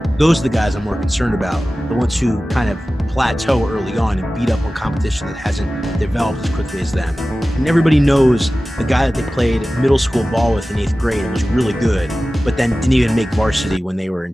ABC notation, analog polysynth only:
X:1
M:4/4
L:1/16
Q:1/4=122
K:D
V:1 name="Analog polysynth"
z2 [D,F,A,CE]3 [D,F,A,CE] z [D,F,A,CE]3 [D,F,A,CE] z2 [D,F,A,CE]2 [D,F,A,CE] | z2 [D,G,A,B,E]3 [D,G,A,B,E] z [D,G,A,B,E]3 [D,G,A,B,E] z2 [D,G,A,B,E]2 [D,G,A,B,E] | z2 [D,F,A,CE]3 [D,F,A,CE] z [D,F,A,CE]3 [D,F,A,CE] z2 [D,F,A,CE]2 [D,F,A,CE] | z2 [D,G,A,B,E]3 [D,G,A,B,E] z [D,G,A,B,E]3 [D,G,A,B,E] z2 [D,G,A,B,E]2 [D,G,A,B,E] |
z2 [D,F,A,CE]3 [D,F,A,CE] z [D,F,A,CE]3 [D,F,A,CE] z2 [D,F,A,CE]2 [D,F,A,CE] | z2 [D,G,A,B,E]3 [D,G,A,B,E] z [D,G,A,B,E]3 [D,G,A,B,E] z2 [D,G,A,B,E]2 [D,G,A,B,E] | z2 [D,F,A,CE]3 [D,F,A,CE] z [D,F,A,CE]3 [D,F,A,CE] z2 [D,F,A,CE]2 [D,F,A,CE] |]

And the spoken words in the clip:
Those are the guys I'm more concerned about. The ones who kind of plateau early on and beat up on competition that hasn't developed as quickly as them. I mean, everybody knows the guy that they played middle school ball with in eighth grade and was really good, but then didn't even make varsity when they were in